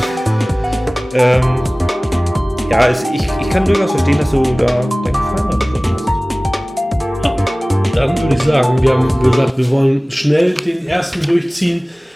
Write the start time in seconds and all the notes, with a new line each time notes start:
Already playing: C4 G4 A4 B4
0.03 snare, cabasa
0.17 G5, closed hi-hat, cabasa
0.26 A2 C4 G4 A4 B4, open hi-hat, cabasa
0.41 snare, closed hi-hat, cabasa
0.49 A1, kick, closed hi-hat, cabasa
0.64 F#5, cabasa
0.73 snare, open hi-hat, cabasa
0.87 kick, closed hi-hat, high bongo, cabasa
0.96 snare, cabasa
1.10 closed hi-hat, cabasa
1.19 A5, open hi-hat, cabasa
1.34 F1, kick, closed hi-hat, cabasa
1.42 G#3 D#4 F4 G4 C6, closed hi-hat, cabasa
1.57 cabasa
1.66 kick, open hi-hat, cabasa
1.80 F2 G#3 D#4 F4 G4, closed hi-hat, cabasa
1.85 G#3
1.89 snare, cabasa
2.03 kick, snare, closed hi-hat, cabasa
2.12 F2 G#3 D#4 F4 G4, snare, open hi-hat, cabasa
2.26 closed hi-hat, cabasa
2.35 F1 C6, kick, closed hi-hat, cabasa
2.50 cabasa
2.59 snare, open hi-hat, cabasa
2.73 G#5, kick, closed hi-hat, cabasa
2.82 snare, cabasa
2.96 closed hi-hat, cabasa
3.05 G5, open hi-hat, cabasa
3.19 F1, kick, closed hi-hat, cabasa
3.28 G#3 D#4 F4 G4, closed hi-hat, cabasa
3.43 cabasa
3.51 G5, kick, open hi-hat, cabasa
3.66 F2 G#3 D#4 F4 G4, closed hi-hat, cabasa
3.75 snare, cabasa
3.89 G#5, closed hi-hat, cabasa
3.98 F2 G#3 D#4 F4 G4, open hi-hat, cabasa
4.12 snare, closed hi-hat, cabasa
4.21 F1, kick, closed hi-hat, cabasa
4.36 G5, cabasa
4.44 snare, open hi-hat, cabasa
4.59 kick, closed hi-hat, high bongo, cabasa
4.68 snare, cabasa
4.82 closed hi-hat, cabasa
4.91 C6, open hi-hat, cabasa
5.05 F1, kick, closed hi-hat, cabasa
5.14 G#3 D#4 F4 G4 D6, closed hi-hat, cabasa
5.29 cabasa
5.37 kick, open hi-hat, cabasa
5.52 C2, closed hi-hat, cabasa
5.61 snare, cabasa
5.75 kick, snare, closed hi-hat, cabasa
5.84 F2 A#3 F4 G4 A4, snare, open hi-hat, cabasa
5.98 closed hi-hat, cabasa
6.07 G1 F4 A#5, kick, closed hi-hat, cabasa
6.21 cabasa
6.30 snare, open hi-hat, cabasa
6.42 A#3 G5, kick, closed hi-hat, cabasa
6.54 snare, cabasa
6.68 closed hi-hat, cabasa
6.77 F5, open hi-hat, cabasa
6.91 G1, kick, closed hi-hat, cabasa
7.00 A#3 F4 G4 A4, closed hi-hat, cabasa
7.15 cabasa
7.24 F5, kick, open hi-hat, cabasa
7.38 G2 A#3 F4 G4 A4, closed hi-hat, cabasa
7.42 A5
7.47 snare, cabasa
7.61 G5, closed hi-hat, cabasa
7.70 G2 A#3 F4 G4 A4, open hi-hat, cabasa
7.85 snare, closed hi-hat, cabasa
7.93 G1, kick, closed hi-hat, cabasa
8.08 F5, cabasa
8.17 snare, open hi-hat, cabasa
8.31 kick, closed hi-hat, high bongo, cabasa
8.40 snare, cabasa
8.54 closed hi-hat, cabasa
8.63 A5, open hi-hat, cabasa
8.78 G1, kick, closed hi-hat, cabasa
8.86 A#3 F4 G4 A4 C6, closed hi-hat, cabasa
9.01 cabasa
9.10 kick, open hi-hat, cabasa
9.24 G2 A#3 F4 G4 A4, closed hi-hat, cabasa
9.33 snare, cabasa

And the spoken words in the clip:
ähm, ja, es, ich, ich kann durchaus verstehen, dass du da deinen Gefallen dran gefunden hast. Ja, dann würde ich sagen, wir haben gesagt, wir wollen schnell den ersten durchziehen.